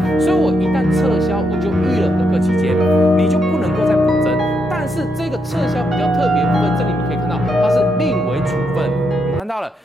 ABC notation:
X:1
M:6/8
L:1/8
Q:3/8=64
K:D#m
V:1 name="Harp"
[Af]2 A F2 E | F2 A d2 c | d b g4 | g f e g3 |
d2 c A B G |]
V:2 name="Harp" clef=bass
[D,,F,A,D]3 [D,,F,A,D]3 | [F,,F,A,D]3 [F,,F,A,D]3 | [B,,,D,G,D]6 | [B,,,E,G,C]3 [B,,,E,G,C]3 |
[A,,,F,A,C]3 [C,,E,G,C]3 |]